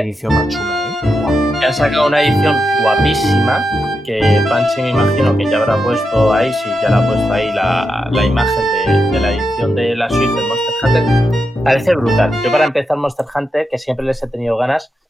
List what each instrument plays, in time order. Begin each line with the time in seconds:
0.28 double bass D2, grand piano D2 D3 A3 C4 F4, violin A4, bandoneon A5
0.53 violin F4, bandoneon F5
1.03 double bass A1, grand piano A1 A2 D3 A3 C4 F4, violin E4, bandoneon E5
1.26 double bass D2, grand piano D2 D3 A3 C4 F4, violin D4, bandoneon D5
1.53 violin F4, bandoneon F5
1.76 double bass A1, grand piano A1 A2 D3 A3 C4 F4, violin E4, bandoneon E5
2.02 violin F4, bandoneon F5
2.15 violin G4, bandoneon G5
2.26 double bass G1, grand piano G1 G2 D3 G3 A#3 F4
2.98 double bass D2, grand piano D2 D3 G3 A#3 F4
3.23 double bass G1, grand piano G1 G2 D3 G3 A#3 F4
3.71 double bass D2, grand piano D2 D3 G3 A#3 F4
4.20 grand piano G1 G2 E3 G3 A#3 G4, double bass G1, violin G4, bandoneon G5
4.45 violin E4, bandoneon E5
4.93 grand piano G1 G2 E3 G3 A#3 G4, double bass G1, violin D4, bandoneon D5
5.17 grand piano G1 G2 E3 G3 A#3 G4, double bass G1, violin C4, bandoneon C5
5.42 violin D4, bandoneon D5
5.66 double bass G1, grand piano G1 G2 E3 G3 A#3 G4, violin C4, bandoneon C5
5.91 violin D4, bandoneon D5
6.03 violin E4, bandoneon E5
6.14 double bass A1, grand piano A1 A2 E3 A3 C#4 A4
6.87 double bass E1, grand piano E1 E2 E3 A3 C#4 A4
7.12 double bass A1, grand piano A1 A2 E3 A3 C#4 A4
7.61 double bass E1, grand piano E1 E2 E3 A3 C#4 A4
7.87 double bass A#1
7.94 grand piano A1
7.99 grand piano A#1
8.05 grand piano B1
8.11 grand piano C2 C3 F3 G3 C4 G4, double bass C2, violin C5, bandoneon C6
8.37 violin A4, bandoneon A5
8.85 double bass G1, grand piano G1 G2 F3 G3 C4 G4, violin G4, bandoneon G5
9.09 double bass C2, grand piano C2 C3 F3 G3 C4 G4, violin F4, bandoneon F5
9.34 violin A4, bandoneon A5
9.60 double bass G1, grand piano G1 G2 F3 G3 C4 G4
10.09 double bass A#1, grand piano A#1 A#2 F3 A#3 D4 G4, violin D5, bandoneon D6
10.35 violin A#4, bandoneon A#5
10.82 double bass A#1, grand piano A#1 A#2 F3 A#3 D4 G4, violin A4, bandoneon A5
11.07 grand piano A#1 A#2 F3 A#3 D4 G4, double bass A#1, violin G4, bandoneon G5
11.32 violin A#4, bandoneon A#5
11.55 grand piano A#1 A#2 F3 A#3 D4 G4, double bass A#1
11.81 double bass G1
11.87 grand piano F#1
11.93 grand piano G1
11.99 grand piano G#1
12.05 grand piano A1 A2 E3 A3 C#4 A4, double bass A1, violin A4, bandoneon A5
12.31 violin F4, bandoneon F5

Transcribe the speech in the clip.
Edición más chula, ¿eh? Guau. que han sacado una edición guapísima que Panchi me imagino que ya habrá puesto ahí, sí, ya la ha puesto ahí la, la imagen de, de la edición de la suite del Monster Hunter. Me parece brutal. Yo para empezar Monster Hunter, que siempre les he tenido ganas,